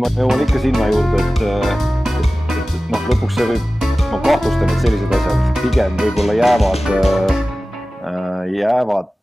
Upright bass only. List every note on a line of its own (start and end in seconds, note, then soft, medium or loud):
0.05 0.27 A1 loud
0.31 0.46 G1 medium
0.48 0.85 F#1 medium
0.92 1.29 F1 loud
1.36 1.58 A1 medium
1.63 1.77 A1 medium
1.80 2.02 B1 loud
2.06 2.21 C#2 medium
2.23 2.61 D#2 medium
2.67 3.04 E2 loud
3.12 3.33 G2 loud
3.37 3.52 G1 medium
3.55 3.77 A1 loud
3.81 3.96 C#2 medium
3.99 4.36 E1 medium
4.42 4.79 F1 loud
4.86 5.08 A1 medium
5.12 5.27 A1 medium
5.30 5.51 B1 loud
5.73 6.09 D#2 medium
6.17 6.53 E2 loud
6.60 6.82 D2 loud
6.86 7.01 G1 medium
7.03 7.17 A1 medium
7.29 7.45 A1 medium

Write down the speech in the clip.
ma jõuan ikka sinna juurde, et, et, et noh, lõpuks see võib, ma kahtlustan, et sellised asjad pigem võib-olla jäävad äh, jäävad